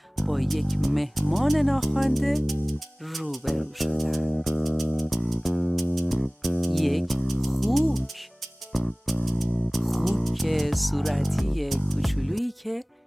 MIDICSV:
0, 0, Header, 1, 3, 480
1, 0, Start_track
1, 0, Key_signature, -2, "minor"
1, 0, Tempo, 659341
1, 129, Time_signature, 4, 2, 24, 8
1, 9022, End_track
2, 0, Start_track
2, 0, Title_t, "Fretless electric bass"
2, 0, Program_c, 0, 35
2, 131, Note_on_c, 0, 31, 77
2, 609, Note_on_c, 0, 38, 84
2, 620, Note_off_c, 0, 31, 0
2, 704, Note_off_c, 0, 38, 0
2, 850, Note_on_c, 0, 31, 84
2, 1279, Note_off_c, 0, 31, 0
2, 1330, Note_on_c, 0, 38, 75
2, 1999, Note_off_c, 0, 38, 0
2, 2530, Note_on_c, 0, 39, 89
2, 2625, Note_off_c, 0, 39, 0
2, 2770, Note_on_c, 0, 39, 81
2, 3199, Note_off_c, 0, 39, 0
2, 3250, Note_on_c, 0, 39, 82
2, 3679, Note_off_c, 0, 39, 0
2, 3727, Note_on_c, 0, 34, 73
2, 3905, Note_off_c, 0, 34, 0
2, 3969, Note_on_c, 0, 41, 85
2, 4451, Note_on_c, 0, 36, 87
2, 4462, Note_off_c, 0, 41, 0
2, 4545, Note_off_c, 0, 36, 0
2, 4691, Note_on_c, 0, 41, 80
2, 5119, Note_off_c, 0, 41, 0
2, 5170, Note_on_c, 0, 36, 79
2, 5839, Note_off_c, 0, 36, 0
2, 6368, Note_on_c, 0, 34, 89
2, 6464, Note_off_c, 0, 34, 0
2, 6608, Note_on_c, 0, 34, 83
2, 7038, Note_off_c, 0, 34, 0
2, 7090, Note_on_c, 0, 34, 85
2, 7519, Note_off_c, 0, 34, 0
2, 7570, Note_on_c, 0, 29, 72
2, 7746, Note_off_c, 0, 29, 0
2, 7809, Note_on_c, 0, 31, 84
2, 8290, Note_on_c, 0, 38, 90
2, 8301, Note_off_c, 0, 31, 0
2, 8385, Note_off_c, 0, 38, 0
2, 8529, Note_on_c, 0, 31, 82
2, 8958, Note_off_c, 0, 31, 0
2, 9022, End_track
3, 0, Start_track
3, 0, Title_t, "Drums"
3, 130, Note_on_c, 9, 82, 39
3, 203, Note_off_c, 9, 82, 0
3, 370, Note_on_c, 9, 82, 64
3, 442, Note_off_c, 9, 82, 0
3, 509, Note_on_c, 9, 82, 30
3, 581, Note_off_c, 9, 82, 0
3, 609, Note_on_c, 9, 82, 39
3, 682, Note_off_c, 9, 82, 0
3, 851, Note_on_c, 9, 82, 66
3, 923, Note_off_c, 9, 82, 0
3, 990, Note_on_c, 9, 82, 30
3, 1063, Note_off_c, 9, 82, 0
3, 1092, Note_on_c, 9, 82, 40
3, 1165, Note_off_c, 9, 82, 0
3, 1330, Note_on_c, 9, 82, 66
3, 1403, Note_off_c, 9, 82, 0
3, 1472, Note_on_c, 9, 82, 29
3, 1545, Note_off_c, 9, 82, 0
3, 1573, Note_on_c, 9, 82, 37
3, 1646, Note_off_c, 9, 82, 0
3, 1714, Note_on_c, 9, 82, 26
3, 1787, Note_off_c, 9, 82, 0
3, 1815, Note_on_c, 9, 82, 67
3, 1887, Note_off_c, 9, 82, 0
3, 1953, Note_on_c, 9, 82, 27
3, 2026, Note_off_c, 9, 82, 0
3, 2052, Note_on_c, 9, 82, 41
3, 2125, Note_off_c, 9, 82, 0
3, 2292, Note_on_c, 9, 82, 62
3, 2365, Note_off_c, 9, 82, 0
3, 2430, Note_on_c, 9, 82, 32
3, 2503, Note_off_c, 9, 82, 0
3, 2532, Note_on_c, 9, 82, 37
3, 2605, Note_off_c, 9, 82, 0
3, 2770, Note_on_c, 9, 82, 68
3, 2843, Note_off_c, 9, 82, 0
3, 2910, Note_on_c, 9, 82, 32
3, 2983, Note_off_c, 9, 82, 0
3, 3010, Note_on_c, 9, 82, 42
3, 3083, Note_off_c, 9, 82, 0
3, 3252, Note_on_c, 9, 82, 70
3, 3325, Note_off_c, 9, 82, 0
3, 3391, Note_on_c, 9, 82, 29
3, 3464, Note_off_c, 9, 82, 0
3, 3492, Note_on_c, 9, 82, 38
3, 3565, Note_off_c, 9, 82, 0
3, 3631, Note_on_c, 9, 82, 28
3, 3704, Note_off_c, 9, 82, 0
3, 3732, Note_on_c, 9, 82, 79
3, 3805, Note_off_c, 9, 82, 0
3, 3871, Note_on_c, 9, 82, 29
3, 3944, Note_off_c, 9, 82, 0
3, 3972, Note_on_c, 9, 82, 42
3, 4045, Note_off_c, 9, 82, 0
3, 4211, Note_on_c, 9, 82, 68
3, 4284, Note_off_c, 9, 82, 0
3, 4350, Note_on_c, 9, 82, 34
3, 4422, Note_off_c, 9, 82, 0
3, 4449, Note_on_c, 9, 82, 41
3, 4522, Note_off_c, 9, 82, 0
3, 4691, Note_on_c, 9, 82, 75
3, 4763, Note_off_c, 9, 82, 0
3, 4829, Note_on_c, 9, 82, 32
3, 4902, Note_off_c, 9, 82, 0
3, 4932, Note_on_c, 9, 82, 43
3, 5004, Note_off_c, 9, 82, 0
3, 5171, Note_on_c, 9, 82, 71
3, 5244, Note_off_c, 9, 82, 0
3, 5312, Note_on_c, 9, 82, 31
3, 5385, Note_off_c, 9, 82, 0
3, 5413, Note_on_c, 9, 82, 40
3, 5486, Note_off_c, 9, 82, 0
3, 5552, Note_on_c, 9, 82, 30
3, 5625, Note_off_c, 9, 82, 0
3, 5654, Note_on_c, 9, 82, 73
3, 5727, Note_off_c, 9, 82, 0
3, 5794, Note_on_c, 9, 82, 30
3, 5867, Note_off_c, 9, 82, 0
3, 5892, Note_on_c, 9, 82, 38
3, 5965, Note_off_c, 9, 82, 0
3, 6133, Note_on_c, 9, 82, 68
3, 6205, Note_off_c, 9, 82, 0
3, 6273, Note_on_c, 9, 82, 32
3, 6345, Note_off_c, 9, 82, 0
3, 6374, Note_on_c, 9, 82, 41
3, 6447, Note_off_c, 9, 82, 0
3, 6614, Note_on_c, 9, 82, 72
3, 6687, Note_off_c, 9, 82, 0
3, 6751, Note_on_c, 9, 82, 31
3, 6824, Note_off_c, 9, 82, 0
3, 6850, Note_on_c, 9, 82, 41
3, 6923, Note_off_c, 9, 82, 0
3, 7092, Note_on_c, 9, 82, 69
3, 7165, Note_off_c, 9, 82, 0
3, 7229, Note_on_c, 9, 82, 29
3, 7302, Note_off_c, 9, 82, 0
3, 7331, Note_on_c, 9, 82, 41
3, 7404, Note_off_c, 9, 82, 0
3, 7471, Note_on_c, 9, 82, 30
3, 7544, Note_off_c, 9, 82, 0
3, 7569, Note_on_c, 9, 82, 78
3, 7642, Note_off_c, 9, 82, 0
3, 7709, Note_on_c, 9, 82, 31
3, 7782, Note_off_c, 9, 82, 0
3, 7808, Note_on_c, 9, 36, 94
3, 7811, Note_on_c, 9, 82, 39
3, 7881, Note_off_c, 9, 36, 0
3, 7884, Note_off_c, 9, 82, 0
3, 8050, Note_on_c, 9, 82, 61
3, 8123, Note_off_c, 9, 82, 0
3, 8188, Note_on_c, 9, 82, 32
3, 8261, Note_off_c, 9, 82, 0
3, 8289, Note_on_c, 9, 36, 85
3, 8290, Note_on_c, 9, 82, 39
3, 8362, Note_off_c, 9, 36, 0
3, 8363, Note_off_c, 9, 82, 0
3, 8529, Note_on_c, 9, 82, 75
3, 8602, Note_off_c, 9, 82, 0
3, 8668, Note_on_c, 9, 82, 32
3, 8741, Note_off_c, 9, 82, 0
3, 8768, Note_on_c, 9, 36, 94
3, 8770, Note_on_c, 9, 82, 40
3, 8841, Note_off_c, 9, 36, 0
3, 8843, Note_off_c, 9, 82, 0
3, 9022, End_track
0, 0, End_of_file